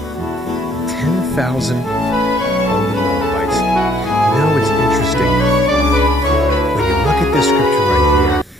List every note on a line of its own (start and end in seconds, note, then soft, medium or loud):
0.00 0.15 D2 soft
0.00 0.11 B3 soft
0.00 0.18 B3 soft
0.00 0.11 D4 soft
0.00 0.14 F#4 medium
0.00 0.18 F#5 soft
0.00 0.17 B5 soft
0.15 0.26 E1 soft
0.15 0.25 E2 medium
0.15 0.44 E2 soft
0.15 0.74 F#4 medium
0.15 0.45 A5 soft
0.15 0.45 B5 soft
0.19 0.46 E4 soft
0.46 0.54 E1 soft
0.46 0.54 E2 soft
0.46 0.71 E2 soft
0.46 0.87 A3 soft
0.46 0.87 B3 soft
0.46 0.74 E4 soft
0.46 0.87 E4 soft
0.46 0.73 A5 soft
0.46 0.73 B5 soft
0.72 0.82 E1 soft
0.72 0.81 E2 soft
0.72 1.00 E2 soft
0.72 1.57 E4 medium
0.72 1.02 E4 soft
0.72 1.01 A5 soft
0.72 1.02 B5 soft
1.02 1.10 E1 soft
1.02 1.10 E2 soft
1.02 1.27 E2 soft
1.02 1.22 A3 soft
1.02 1.22 B3 soft
1.02 1.22 E4 soft
1.02 1.30 E4 soft
1.02 1.29 A5 soft
1.02 1.28 B5 soft
1.29 1.38 E1 soft
1.29 1.37 E2 soft
1.29 1.55 E2 soft
1.29 1.58 E4 soft
1.29 1.57 G#5 soft
1.29 1.56 B5 soft
1.57 1.66 E1 soft
1.57 1.65 E2 soft
1.57 1.83 E2 soft
1.57 1.78 G#3 soft
1.57 1.78 B3 soft
1.57 1.85 E4 soft
1.57 1.78 E4 soft
1.57 1.85 G#5 medium
1.57 1.85 B5 medium
1.83 2.37 A1 medium
1.83 2.37 A2 medium
1.83 2.37 C#4 medium
1.83 1.96 A4 medium
1.83 2.11 A5 loud
1.83 2.11 A5 medium
2.11 2.38 B4 medium
2.11 2.41 B5 loud
2.11 2.40 B5 medium
2.39 2.94 B1 medium
2.39 2.92 B2 medium
2.39 2.95 B2 medium
2.39 2.80 C#4 soft
2.39 3.49 C#4 medium
2.39 2.80 E4 medium
2.39 2.67 C#5 medium
2.39 2.67 C#6 loud
2.39 2.69 C#6 medium
2.67 2.95 A4 medium
2.67 2.95 A5 loud
2.67 2.76 A5 medium
2.94 3.49 C#2 medium
2.94 3.46 C#3 medium
2.94 3.50 C#3 medium
2.94 3.35 C#4 medium
2.94 3.35 E4 medium
2.94 3.23 B4 medium
2.94 3.23 B5 loud
2.94 3.23 B5 medium
3.21 3.47 A4 medium
3.21 3.30 A5 loud
3.21 3.51 A5 medium
3.47 4.05 B1 medium
3.47 4.01 B2 medium
3.47 4.05 B2 medium
3.47 3.60 G#4 medium
3.47 3.77 G#5 loud
3.51 4.05 E4 medium
3.51 3.78 G#5 medium
3.76 3.89 F#4 medium
3.76 4.05 F#5 loud
3.76 4.06 F#5 medium
4.04 4.59 G#1 medium
4.04 4.56 G#2 medium
4.04 4.60 G#2 medium
4.04 4.45 B3 soft
4.04 4.45 D4 soft
4.04 4.59 E4 medium
4.04 4.45 E4 medium
4.04 4.33 G#4 medium
4.04 4.32 G#5 loud
4.04 4.34 G#5 medium
4.32 5.02 A4 medium
4.32 5.00 A5 loud
4.32 5.02 A5 loud
4.61 5.15 C#2 medium
4.61 5.11 C#3 medium
4.61 5.16 C#3 medium
4.61 5.11 A3 medium
4.61 5.12 C#4 medium
4.61 5.14 E4 medium
4.61 5.12 E4 medium
5.01 5.13 E4 medium
5.01 5.15 E5 medium
5.01 5.15 E5 loud
5.14 5.69 B1 medium
5.14 5.66 B2 medium
5.14 5.69 B2 medium
5.14 5.69 D4 medium
5.14 5.42 B4 loud
5.14 5.42 B5 loud
5.40 5.67 C#5 loud
5.40 5.69 C#6 medium
5.40 5.70 C#6 loud
5.68 6.23 C#2 medium
5.68 6.21 C#3 medium
5.68 6.24 C#3 medium
5.68 6.24 D4 medium
5.68 6.10 D4 medium
5.68 6.10 F#4 medium
5.68 5.81 D5 loud
5.68 5.96 D6 loud
5.68 5.97 D6 loud
5.93 6.06 B4 loud
5.93 6.24 B5 loud
5.98 6.25 B5 loud
6.23 6.78 D2 medium
6.23 6.75 D3 medium
6.23 6.78 D3 medium
6.23 6.64 D4 medium
6.23 6.79 E4 medium
6.23 6.65 F#4 medium
6.23 6.51 C#5 loud
6.23 6.32 C#6 loud
6.23 6.33 C#6 medium
6.50 6.77 B4 loud
6.50 6.58 B5 loud
6.50 6.59 B5 loud
6.78 7.33 C#2 medium
6.78 7.29 C#3 medium
6.78 7.33 C#3 medium
6.78 7.33 F#4 medium
6.78 7.06 A#4 loud
6.78 7.05 A#5 loud
7.05 7.34 G#4 loud
7.05 7.33 G#5 loud
7.05 7.15 G#5 medium
7.33 7.87 C#3 medium
7.33 7.87 C#4 medium
7.33 7.84 C#4 medium
7.33 7.73 E4 medium
7.33 7.87 F#4 medium
7.33 7.74 F#4 medium
7.33 7.59 A#4 medium
7.33 7.60 A#5 loud
7.33 7.61 A#5 loud
7.59 8.29 B4 loud
7.59 8.29 B5 loud
7.59 8.28 B5 loud
7.88 8.41 D2 medium
7.88 8.39 D3 medium
7.88 8.42 D3 medium
7.88 8.39 D4 medium
7.88 8.41 F#4 medium
7.88 8.39 F#4 medium
8.27 8.41 F#4 medium
8.27 8.42 F#5 medium
8.27 8.35 F#5 medium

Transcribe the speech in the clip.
10,000 of the Moabites. You know, it's interesting. When you look at this scripture right here,